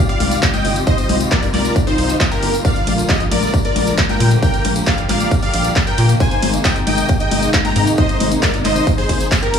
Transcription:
Already playing: C3 D#3 G3 F4 G4
0.09 D5 F5, closed hi-hat
0.20 C2, open hi-hat, high conga
0.31 closed hi-hat, tambourine
0.43 kick, clap, closed hi-hat, tambourine
0.53 D#5 G5, closed hi-hat, tambourine, high conga
0.65 G1, open hi-hat
0.76 closed hi-hat, tambourine
0.87 C5 D#5, kick, closed hi-hat, tambourine
0.98 closed hi-hat, tambourine
1.09 C2, open hi-hat, high conga
1.20 closed hi-hat, tambourine
1.31 A#4 D5, kick, clap, closed hi-hat, tambourine
1.43 C2, closed hi-hat, tambourine
1.54 C2 A#4 D5, clap, open hi-hat, high conga
1.65 closed hi-hat, tambourine
1.76 kick, closed hi-hat, tambourine
1.87 D#4 C5, open hi-hat, tambourine
1.98 C2, open hi-hat
2.09 closed hi-hat, tambourine
2.20 kick, clap, closed hi-hat, tambourine
2.31 G4 A#4, closed hi-hat, tambourine
2.43 G1, open hi-hat
2.54 closed hi-hat, tambourine
2.65 D3 F3 A#3 D5 F5, kick, closed hi-hat, tambourine
2.76 closed hi-hat, tambourine
2.87 A#1, open hi-hat, ride, high conga
2.98 closed hi-hat, tambourine
3.09 G4 D#5, kick, clap, closed hi-hat, tambourine
3.20 A#1, closed hi-hat, tambourine
3.31 A#1 A#4 D5, open hi-hat, ride, high conga
3.43 closed hi-hat, tambourine
3.54 kick, closed hi-hat, tambourine
3.65 A#4 D5, closed hi-hat
3.76 A#1, open hi-hat, ride, high conga
3.87 closed hi-hat, tambourine
3.98 kick, clap, closed hi-hat, tambourine
4.09 A#4 G5, closed hi-hat, tambourine, high conga
4.20 A#2, open hi-hat, ride
4.31 closed hi-hat, tambourine
4.42 G4 A#4 G5, kick, closed hi-hat, tambourine
4.54 closed hi-hat, tambourine
4.65 A#1, open hi-hat, ride, high conga
4.76 closed hi-hat, tambourine
4.86 D5 F5, kick, clap, closed hi-hat, tambourine
4.98 A#1, closed hi-hat, tambourine
5.09 A#1 D5 F5, clap, open hi-hat, ride, high conga
5.20 closed hi-hat, tambourine
5.31 kick, closed hi-hat, tambourine
5.42 D5 F5, open hi-hat, tambourine
5.54 A#1, open hi-hat, ride
5.64 closed hi-hat, tambourine
5.76 kick, clap, closed hi-hat, tambourine
5.87 A#4 G5, closed hi-hat, tambourine
5.98 A#2, open hi-hat, ride
6.09 closed hi-hat, tambourine
6.20 C3 D#3 G#3 D#4 C5 G#5, kick, closed hi-hat, tambourine
6.31 closed hi-hat, tambourine
6.43 G#1, open hi-hat, ride, high conga
6.53 closed hi-hat, tambourine
6.64 D#5 G5, kick, clap, closed hi-hat, tambourine
6.76 G#1, closed hi-hat, tambourine
6.87 G#1 D#5 G5, open hi-hat, ride, high conga
6.97 closed hi-hat, tambourine
7.09 kick, closed hi-hat, tambourine
7.20 D#5 G5, closed hi-hat, tambourine
7.31 G#1, open hi-hat, ride, high conga
7.43 closed hi-hat, tambourine
7.54 kick, clap, closed hi-hat, tambourine
7.65 G5 A#5, closed hi-hat, tambourine, high conga
7.76 G#2, open hi-hat, ride
7.87 closed hi-hat, tambourine
7.98 C5 D#5, kick, closed hi-hat, tambourine
8.09 closed hi-hat, tambourine
8.20 G#1, open hi-hat, ride, high conga
8.31 closed hi-hat, tambourine
8.43 A#4 D5, kick, clap, closed hi-hat, tambourine
8.54 G#1, closed hi-hat, tambourine
8.65 G#1 C5 D#5, clap, open hi-hat, ride, high conga
8.76 closed hi-hat, tambourine
8.87 kick, closed hi-hat, tambourine
8.98 G#4 C5, open hi-hat, tambourine
9.09 G#1, kick, open hi-hat, ride
9.20 closed hi-hat, tambourine
9.31 kick, clap, closed hi-hat, tambourine
9.42 G4 A#4, closed hi-hat, tambourine
9.54 G#1, open hi-hat, ride

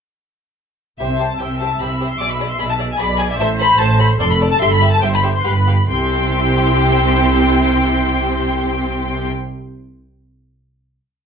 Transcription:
0.98 C2 C3 G4 C5 E5
1.19 G4 C5 A5
1.39 C2 C3 G4 C5 E5 G5
1.59 G4 C5 A5
1.80 C2 C3 G4 C5 B5
2.01 G4 C5
2.10 C6
2.19 B1 B2 G#4 D5 D6
2.30 B5
2.40 G#4 D5
2.50 C6
2.59 B1 B2 G#4 D5 B5
2.70 A5
2.78 G#4 D5
2.90 G#5
2.99 B1 B2 G#4 D5 B5
3.18 G#4 D5 G#5
3.30 E5
3.38 A1 A2 A4 C5 E5
3.59 A4 C5 B5
3.78 A1 A2 A4 C5 A5
3.99 A4 C5 B5
4.19 F1 F2 A4 D5 C6
4.31 B5
4.40 A4 D5
4.51 A5
4.60 G1 G2 G4 E5 C6
4.73 B5
4.81 G4 E5
4.92 A5
5.01 G1 G2 G4 C5 E5 G5
5.14 B5
5.23 G4 E5
5.35 C6
5.44 G1 G2 G4 B4 F5 B5
5.66 G4 F5
5.89 C2 C3 C4 E4 G4 G5 C6

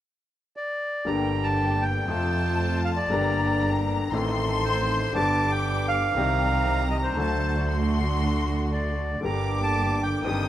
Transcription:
0.56 D5
1.05 G1 G2 D3 G3 A#3 D4 G4 G5 A#5
1.43 A5
1.82 G5
2.07 F2 C3 F3 A3 C4 F4 A5
2.11 F4
2.84 F5
2.96 D5
3.10 G1 G2 D3 G3 A#3 D4 G4 A#5
4.12 A1 A2 D#3 A3 C4 D#4 A4 C6
4.64 C5
5.13 G1 G2 D3 G3 B3 D4 G4 A5 D6
5.17 G4
5.51 G5
5.88 F5
6.15 C2 C3 D#3 G3 C4 D#4 G4 A#5
6.19 G4
6.91 D#5
7.03 C5
7.17 D2 D3 F#3 A3 D4 F#4 A5
7.21 F#4
7.70 C6
8.73 D5
9.21 G1 G2 D3 G3 A#3 D4 G4 A#5 D6
9.25 G4
9.63 A5
10.03 G5
10.22 G1 G2 D#3 G3 C4 D#4 G4 D#6
10.27 G4

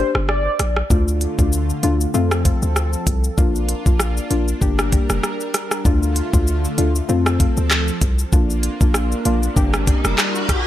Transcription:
Already playing: A#3 D4 G4 C5
0.15 G1, cross-stick
0.28 D5, cross-stick
0.59 A#1, cross-stick, closed hi-hat
0.77 cross-stick
0.90 D2 D3 A3 D4 F4, kick, shaker
1.08 shaker
1.21 closed hi-hat, shaker
1.38 D2 A3 D4 F4, kick, shaker
1.52 shaker
1.70 shaker
1.83 D2 A3 D4 F4, closed hi-hat, shaker
2.01 shaker
2.14 F2 F3 A3 C4 F4 A4, shaker
2.31 cross-stick, shaker
2.45 A3 C4 F4, kick, closed hi-hat, shaker
2.62 D2, shaker
2.76 cross-stick, shaker
2.93 shaker
3.07 C2, kick, closed hi-hat, shaker
3.24 shaker
3.37 A#1 A#3 D4 F4, kick, shaker
3.56 shaker
3.69 closed hi-hat, shaker
3.86 A#1 A#3 D4 F4, kick, shaker
4.00 cross-stick, shaker
4.17 shaker
4.30 A#1 A#3 D4 F4, closed hi-hat, shaker
4.48 shaker
4.61 G1 G3 A#3 D4 G4 A#4, kick, shaker
4.79 cross-stick, shaker
4.92 A#3 D4 G4, kick, closed hi-hat, shaker
5.10 F1, cross-stick, shaker
5.23 cross-stick, shaker
5.40 shaker
5.54 cross-stick, closed hi-hat, shaker
5.71 cross-stick, shaker
5.85 D2 D3 A3 D4 F4, kick, shaker
6.03 shaker
6.16 closed hi-hat, shaker
6.33 D2 A3 D4 F4, kick, shaker
6.47 shaker
6.65 shaker
6.78 D2 A3 D4 F4, closed hi-hat, shaker
6.95 shaker
7.09 F2 F3 A3 C4 F4 A4, shaker
7.26 cross-stick, shaker
7.40 A3 C4 F4, kick, closed hi-hat, shaker
7.57 D2, shaker
7.71 cross-stick, clap, shaker
7.88 shaker
8.01 C2, kick, closed hi-hat, shaker
8.19 shaker
8.32 A#1 A#3 D4 F4, kick, riser, shaker
8.50 shaker
8.63 closed hi-hat, shaker
8.81 A#1 A#3 D4 F4, kick, shaker
8.94 cross-stick, shaker
9.12 shaker
9.25 A#1 A#3 D4 F4, closed hi-hat, shaker
9.43 shaker
9.56 G1 G3 A#3 D4 G4 A#4, kick, shaker
9.74 cross-stick, shaker
9.87 A#3 D4 G4, kick, closed hi-hat, shaker
10.05 F1, cross-stick, shaker
10.18 cross-stick, clap, shaker
10.35 shaker
10.49 kick, cross-stick, closed hi-hat, shaker

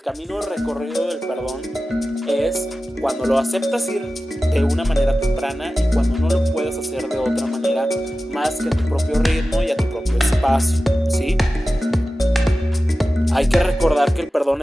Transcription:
0.15 cabasa
0.29 D#4
0.41 D#5, cabasa
0.57 A#3, cabasa
0.68 cabasa
0.95 C#5, cabasa
1.10 cabasa
1.21 F#4, cabasa
1.48 cabasa
1.63 D#4, cabasa
1.75 D#5, cabasa
1.91 A#3
2.02 cabasa
2.17 cabasa
2.28 C#5, cabasa
2.55 F#4, cabasa
2.71 cabasa
2.83 cabasa
2.97 D#4
3.09 D#5, cabasa
3.24 A#3, cabasa
3.36 cabasa
3.62 C#5, cabasa
3.78 cabasa
3.88 F#4, cabasa
4.16 cabasa
4.31 D#4, cabasa
4.42 D#2 D#5, cabasa
4.58 A#3
4.70 cabasa
4.84 D#1, cabasa
4.96 C#5, cabasa
5.22 D#1 F#4, cabasa
5.39 cabasa
5.50 cabasa
5.65 D#4
5.76 A#1 D#5, cabasa
5.92 A#3, cabasa
6.03 cabasa
6.18 D#2
6.30 C#5, cabasa
6.46 cabasa
6.57 F#4, cabasa
6.84 cabasa
6.99 D#4, cabasa
7.11 D#5, cabasa
7.26 A#3
7.38 cabasa
7.53 cabasa
7.64 C#5, cabasa
7.91 F#4, cabasa
8.07 cabasa
8.19 cabasa
8.33 D#4
8.44 D#5, cabasa
8.60 A#3, cabasa
8.72 D#2, kick, cabasa
8.87 D#4
8.98 D#5, cabasa
9.14 D#1 A#3, cabasa
9.25 finger snap, kick, cabasa
9.52 D#1 C#5, cabasa
9.67 cabasa
9.79 F#4, kick, cabasa
10.05 A#1, cabasa
10.21 D#4, finger snap, cabasa
10.33 D#5, kick, cabasa
10.48 D#2 A#3
10.60 cabasa
10.75 cabasa
10.86 D#2 C#5, kick, cabasa
11.13 F#4, cabasa
11.28 D#1, cabasa
11.40 finger snap, kick, cabasa
11.55 D#4
11.66 D#1 D#5, cabasa
11.82 A#3, cabasa
11.93 kick, cabasa
12.20 A#1 C#5, cabasa
12.36 finger snap, cabasa
12.47 F#4, kick, cabasa
12.62 D#2
12.74 cabasa
12.89 D#4, cabasa
13.00 D#2 D#5, kick, cabasa
13.16 A#3
13.27 cabasa
13.42 D#1, cabasa
13.54 C#5, finger snap, kick, cabasa
13.80 D#1 F#4, cabasa
13.96 cabasa
14.07 kick, cabasa
14.22 D#4

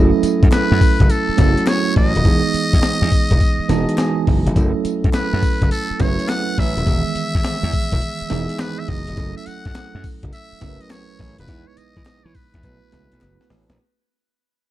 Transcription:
Already playing: F#3 A3 C#4 E4
0.02 A4
0.23 muted slap bass stroke, closed hi-hat, tambourine
0.43 F#2, kick, closed hi-hat
0.52 B4, muted slap bass stroke, snare, clap, closed hi-hat, tambourine
0.72 F#2
0.81 kick, open hi-hat, tambourine
1.00 F#1, kick, closed hi-hat
1.10 A4, closed hi-hat, tambourine
1.29 muted slap bass stroke
1.37 F#1 F#3 A3 C#4 E4 F#4, kick, snare, closed hi-hat, tambourine
1.57 closed hi-hat
1.67 C#5, snare, clap, closed hi-hat, tambourine
1.96 A1 D#5, kick, open hi-hat
2.15 D#1, closed hi-hat
2.25 E1 E3 G#3 B3 D#4 G#4, kick, closed hi-hat, tambourine
2.54 muted slap bass stroke, closed hi-hat, tambourine
2.73 E2, kick, closed hi-hat
2.83 muted slap bass stroke, snare, clap, closed hi-hat, tambourine
3.02 E2
3.12 kick, open hi-hat, tambourine
3.31 E1, kick, closed hi-hat
3.40 kick, closed hi-hat, tambourine
3.59 muted slap bass stroke
3.69 E1 E3 G#3 B3 D#4 F#4 A5, snare, closed hi-hat, tambourine
3.77 G#4
3.89 closed hi-hat
3.98 G#5, snare, clap, closed hi-hat, tambourine
4.27 F#1, kick, open hi-hat
4.46 F1, closed hi-hat
4.56 F#1 F#3 A3 C#4 E4 A4, kick, closed hi-hat, tambourine
4.85 muted slap bass stroke, closed hi-hat, tambourine
5.04 F#2, kick, closed hi-hat
5.13 B4, muted slap bass stroke, snare, clap, closed hi-hat, tambourine
5.33 F#2
5.42 kick, open hi-hat, tambourine
5.62 F#1, kick, closed hi-hat
5.71 A4, closed hi-hat, tambourine
5.91 muted slap bass stroke
5.99 F#1 F#3 A3 C#4 E4 B4 C#5, kick, snare, closed hi-hat, tambourine
6.19 closed hi-hat
6.29 F#5, snare, clap, closed hi-hat, tambourine
6.58 A1 E5, kick, open hi-hat
6.77 D#1, closed hi-hat
6.85 E1 D#3 E3 G#3 B3 G#4, kick, closed hi-hat, tambourine
7.15 muted slap bass stroke, closed hi-hat, tambourine
7.35 E2, kick, closed hi-hat
7.44 muted slap bass stroke, snare, clap, closed hi-hat, tambourine
7.63 E2
7.73 kick, open hi-hat, tambourine
7.92 E1, kick, closed hi-hat
8.01 closed hi-hat, tambourine
8.22 muted slap bass stroke
8.30 E1 E3 G#3 B3 D#4 G#4, snare, closed hi-hat, tambourine
8.49 closed hi-hat
8.59 B4, snare, clap, closed hi-hat, tambourine
8.79 E5
8.88 F#1 D#5, kick, open hi-hat
9.07 F1, closed hi-hat
9.17 F#1 F#3 A3 C#4 E4 A4, kick, closed hi-hat, tambourine
9.37 E5
9.46 F#5, muted slap bass stroke, closed hi-hat, tambourine
9.65 F#2, kick, closed hi-hat
9.75 muted slap bass stroke, snare, clap, closed hi-hat, tambourine
9.95 F#2
10.04 kick, open hi-hat, tambourine
10.23 F#1, kick, closed hi-hat
10.33 E5, closed hi-hat, tambourine
10.53 muted slap bass stroke
10.61 F#1 F#3 A3 C#4 E4 A#4, kick, snare, closed hi-hat, tambourine
10.69 B4
10.80 D#5, closed hi-hat
10.90 C#5, snare, clap, closed hi-hat, tambourine
11.19 A1, kick, open hi-hat
11.38 D#1 B4, closed hi-hat
11.48 E2 G#3 B3 D#4 E4 B4, kick, closed hi-hat, tambourine
11.68 C#5
11.77 D#5, muted slap bass stroke, closed hi-hat, tambourine
11.97 E3, kick, closed hi-hat
12.06 muted slap bass stroke, snare, clap, closed hi-hat, tambourine
12.26 E3 C#5
12.35 B4, kick, open hi-hat, tambourine
12.54 E2, kick, closed hi-hat
12.63 B1 A3 B3 E4 F#4 B4, kick, closed hi-hat, tambourine
12.92 C#2 A3 B3 E4 F#4 B4, snare, closed hi-hat, tambourine
13.12 B1, closed hi-hat
13.21 F#1, snare, clap, closed hi-hat
13.41 snare
13.50 A1, snare, open hi-hat
13.69 A#1, snare, closed hi-hat

